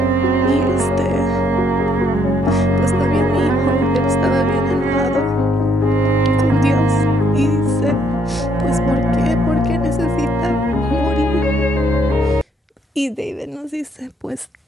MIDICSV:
0, 0, Header, 1, 5, 480
1, 0, Start_track
1, 0, Key_signature, -5, "major"
1, 0, Tempo, 672646
1, 1760, Time_signature, 4, 2, 24, 8
1, 4646, Tempo, 699301
1, 8697, End_track
2, 0, Start_track
2, 0, Title_t, "Violin"
2, 0, Program_c, 0, 40
2, 7538, Note_on_c, 0, 68, 50
2, 8015, Note_on_c, 0, 73, 53
2, 8026, Note_off_c, 0, 68, 0
2, 8250, Note_on_c, 0, 72, 54
2, 8261, Note_off_c, 0, 73, 0
2, 8492, Note_on_c, 0, 70, 51
2, 8502, Note_off_c, 0, 72, 0
2, 8697, Note_off_c, 0, 70, 0
2, 8697, End_track
3, 0, Start_track
3, 0, Title_t, "Upright piano"
3, 0, Program_c, 1, 0
3, 0, Control_c, 1, 64, 127
3, 0, Note_on_c, 1, 42, 51
3, 8, Note_on_c, 1, 49, 37
3, 164, Note_on_c, 1, 66, 39
3, 262, Note_off_c, 1, 49, 0
3, 318, Note_on_c, 1, 68, 44
3, 421, Note_off_c, 1, 66, 0
3, 488, Note_on_c, 1, 66, 43
3, 577, Note_off_c, 1, 68, 0
3, 647, Note_on_c, 1, 61, 38
3, 741, Note_off_c, 1, 66, 0
3, 771, Note_off_c, 1, 42, 0
3, 803, Note_on_c, 1, 49, 44
3, 900, Note_off_c, 1, 61, 0
3, 966, Note_on_c, 1, 61, 43
3, 1057, Note_off_c, 1, 49, 0
3, 1122, Note_on_c, 1, 66, 43
3, 1218, Note_off_c, 1, 61, 0
3, 1281, Note_on_c, 1, 68, 47
3, 1376, Note_off_c, 1, 66, 0
3, 1434, Note_on_c, 1, 66, 42
3, 1536, Note_off_c, 1, 68, 0
3, 1598, Note_on_c, 1, 61, 42
3, 1693, Note_off_c, 1, 66, 0
3, 1759, Note_on_c, 1, 42, 56
3, 1773, Control_c, 1, 64, 0
3, 1855, Note_off_c, 1, 61, 0
3, 1902, Control_c, 1, 64, 127
3, 1920, Note_on_c, 1, 49, 42
3, 2086, Note_on_c, 1, 66, 41
3, 2177, Note_off_c, 1, 49, 0
3, 2246, Note_on_c, 1, 68, 47
3, 2340, Note_off_c, 1, 66, 0
3, 2402, Note_on_c, 1, 66, 42
3, 2499, Note_off_c, 1, 68, 0
3, 2564, Note_on_c, 1, 61, 42
3, 2657, Note_off_c, 1, 66, 0
3, 2691, Note_off_c, 1, 42, 0
3, 2717, Note_on_c, 1, 49, 43
3, 2817, Note_off_c, 1, 61, 0
3, 2879, Note_on_c, 1, 61, 42
3, 2973, Note_off_c, 1, 49, 0
3, 3035, Note_on_c, 1, 66, 41
3, 3133, Note_off_c, 1, 61, 0
3, 3195, Note_on_c, 1, 68, 48
3, 3290, Note_off_c, 1, 66, 0
3, 3355, Note_on_c, 1, 66, 42
3, 3451, Note_off_c, 1, 68, 0
3, 3518, Note_on_c, 1, 61, 45
3, 3611, Note_off_c, 1, 66, 0
3, 3674, Note_on_c, 1, 44, 57
3, 3677, Note_off_c, 1, 61, 0
3, 3689, Control_c, 1, 64, 0
3, 3814, Control_c, 1, 64, 127
3, 3833, Note_on_c, 1, 60, 41
3, 3993, Note_on_c, 1, 63, 41
3, 4091, Note_off_c, 1, 60, 0
3, 4153, Note_on_c, 1, 68, 45
3, 4252, Note_off_c, 1, 63, 0
3, 4316, Note_on_c, 1, 63, 39
3, 4414, Note_off_c, 1, 68, 0
3, 4477, Note_on_c, 1, 60, 37
3, 4578, Note_off_c, 1, 63, 0
3, 4615, Note_off_c, 1, 44, 0
3, 4644, Note_on_c, 1, 51, 44
3, 4738, Note_off_c, 1, 60, 0
3, 4799, Note_on_c, 1, 60, 41
3, 4898, Note_off_c, 1, 51, 0
3, 4959, Note_on_c, 1, 63, 39
3, 5055, Note_off_c, 1, 60, 0
3, 5122, Note_on_c, 1, 68, 40
3, 5214, Note_off_c, 1, 63, 0
3, 5278, Note_on_c, 1, 63, 39
3, 5375, Note_off_c, 1, 68, 0
3, 5434, Note_on_c, 1, 60, 39
3, 5534, Note_off_c, 1, 63, 0
3, 5589, Note_on_c, 1, 46, 49
3, 5596, Note_off_c, 1, 60, 0
3, 5610, Control_c, 1, 64, 0
3, 5707, Control_c, 1, 64, 127
3, 5762, Note_on_c, 1, 58, 35
3, 5933, Note_on_c, 1, 61, 36
3, 6018, Note_off_c, 1, 58, 0
3, 6088, Note_on_c, 1, 65, 39
3, 6185, Note_off_c, 1, 61, 0
3, 6250, Note_on_c, 1, 61, 37
3, 6343, Note_off_c, 1, 65, 0
3, 6412, Note_on_c, 1, 58, 35
3, 6504, Note_off_c, 1, 61, 0
3, 6534, Note_off_c, 1, 46, 0
3, 6572, Note_on_c, 1, 53, 35
3, 6667, Note_off_c, 1, 58, 0
3, 6730, Note_on_c, 1, 58, 32
3, 6831, Note_off_c, 1, 53, 0
3, 6903, Note_on_c, 1, 61, 34
3, 6993, Note_off_c, 1, 58, 0
3, 7060, Note_on_c, 1, 65, 37
3, 7160, Note_off_c, 1, 61, 0
3, 7224, Note_on_c, 1, 61, 34
3, 7318, Note_off_c, 1, 65, 0
3, 7383, Note_on_c, 1, 58, 35
3, 7479, Note_off_c, 1, 61, 0
3, 7539, Note_on_c, 1, 37, 45
3, 7540, Note_off_c, 1, 58, 0
3, 7553, Control_c, 1, 64, 0
3, 7662, Note_on_c, 1, 73, 38
3, 7678, Control_c, 1, 64, 127
3, 7769, Note_on_c, 1, 68, 42
3, 7847, Note_off_c, 1, 73, 0
3, 7885, Note_on_c, 1, 63, 38
3, 7960, Note_off_c, 1, 68, 0
3, 8016, Note_on_c, 1, 73, 42
3, 8077, Note_off_c, 1, 63, 0
3, 8128, Note_on_c, 1, 68, 39
3, 8204, Note_off_c, 1, 73, 0
3, 8248, Note_on_c, 1, 63, 38
3, 8321, Note_off_c, 1, 68, 0
3, 8366, Note_on_c, 1, 73, 40
3, 8441, Note_off_c, 1, 63, 0
3, 8462, Note_off_c, 1, 37, 0
3, 8488, Note_on_c, 1, 44, 39
3, 8559, Note_off_c, 1, 73, 0
3, 8609, Note_on_c, 1, 73, 42
3, 8678, Note_off_c, 1, 44, 0
3, 8697, Note_off_c, 1, 73, 0
3, 8697, End_track
4, 0, Start_track
4, 0, Title_t, "Cello"
4, 0, Program_c, 2, 42
4, 0, Note_on_c, 2, 60, 81
4, 567, Note_on_c, 2, 58, 60
4, 578, Note_off_c, 2, 60, 0
4, 795, Note_off_c, 2, 58, 0
4, 800, Note_on_c, 2, 58, 75
4, 1523, Note_on_c, 2, 56, 72
4, 1534, Note_off_c, 2, 58, 0
4, 1758, Note_off_c, 2, 56, 0
4, 1763, Note_on_c, 2, 58, 76
4, 2491, Note_on_c, 2, 60, 72
4, 2502, Note_off_c, 2, 58, 0
4, 2726, Note_on_c, 2, 58, 72
4, 2736, Note_off_c, 2, 60, 0
4, 3435, Note_off_c, 2, 58, 0
4, 3440, Note_on_c, 2, 61, 68
4, 3673, Note_off_c, 2, 61, 0
4, 4167, Note_on_c, 2, 60, 80
4, 4641, Note_on_c, 2, 58, 75
4, 4652, Note_off_c, 2, 60, 0
4, 5121, Note_on_c, 2, 56, 63
4, 5131, Note_off_c, 2, 58, 0
4, 5591, Note_on_c, 2, 53, 63
4, 5601, Note_off_c, 2, 56, 0
4, 7052, Note_off_c, 2, 53, 0
4, 7056, Note_on_c, 2, 58, 59
4, 7546, Note_on_c, 2, 56, 59
4, 7556, Note_off_c, 2, 58, 0
4, 8495, Note_on_c, 2, 63, 76
4, 8505, Note_off_c, 2, 56, 0
4, 8697, Note_off_c, 2, 63, 0
4, 8697, End_track
5, 0, Start_track
5, 0, Title_t, "Double bass"
5, 0, Program_c, 3, 43
5, 0, Note_on_c, 3, 30, 51
5, 3672, Note_on_c, 3, 32, 60
5, 3683, Note_off_c, 3, 30, 0
5, 5594, Note_on_c, 3, 34, 48
5, 5605, Note_off_c, 3, 32, 0
5, 7534, Note_off_c, 3, 34, 0
5, 7538, Note_on_c, 3, 37, 48
5, 8697, Note_off_c, 3, 37, 0
5, 8697, End_track
0, 0, End_of_file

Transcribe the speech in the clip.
Y este, pues también mi hijo, él estaba bien enojado con Dios. Y dice, pues ¿por qué? ¿Por qué necesita morir? Y David nos dice, pues